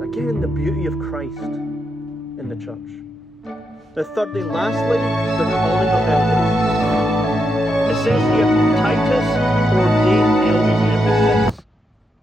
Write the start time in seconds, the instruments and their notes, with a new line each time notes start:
Already playing: double bass section A1, cello section A2, harp A2 C#4 E4 A4, viola section A3, clarinet E4, violin section C#5 E5
0.18 harp D3
0.23 harp D4
0.27 harp F#4
0.32 clarinet E4, harp A4
0.36 double bass section D2, cello section D3
1.41 viola section A3, clarinet D4, violin section D5 F#5
2.45 cello section A2
3.47 viola section A3, violin section D5 F#5
4.01 french horn section D4, flute section D5, oboe D5
4.32 harp A2
4.37 harp C#4
4.41 harp E4
4.45 harp A4
4.49 double bass section A1, cello section A2, bassoon A3, french horn section C#4, viola section A4, oboe C#5, flute section C#5, violin section E5 A5
4.77 violin section A5
5.02 violin section C#6
5.28 violin section E6
5.48 bassoon C#4, french horn section F#4, oboe F#5, flute section F#5, violin section C#6
5.76 violin section A5
5.94 bassoon B3, violin section E5
6.17 violin section A5
6.37 french horn section E4, oboe E5, flute section E5, violin section C#6
6.61 violin section E6
6.80 french horn section D4, flute section D5, oboe D5, violin section C#6
7.03 violin section A5
7.23 bassoon A3, french horn section C#4, flute section C#5, oboe C#5, violin section E5
7.45 violin section A5
7.66 bassoon G#3, violin section C#6
7.87 harp A2, violin section E6
7.95 harp B3
7.99 harp F#4
8.04 harp B4
8.09 double bass section A1, cello section A2, timpani A2, bassoon F#3, french horn section D#4, viola section B4, flute section D#5, violin section D#5 F#5, oboe D#5
8.32 violin section F#5
8.54 violin section A5
8.72 french horn section C#4, flute section C#5, oboe C#5, violin section B5
8.94 bassoon A3, violin section A5
9.16 violin section F#5
9.35 bassoon G#3, french horn section B3, flute section B4, oboe B4, violin section D#5
9.58 violin section F#5
9.77 bassoon F#3, french horn section D#4, flute section D#5, oboe D#5, violin section A5
10.00 violin section B5
10.21 violin section A5
10.43 violin section F#5
10.63 bassoon A3, violin section D#5
10.86 violin section F#5
11.05 bassoon B3, french horn section G#4, oboe G#5, flute section G#5, violin section A5
11.28 harp F#2, violin section B5
11.35 harp A3
11.40 harp F#4
11.44 harp D5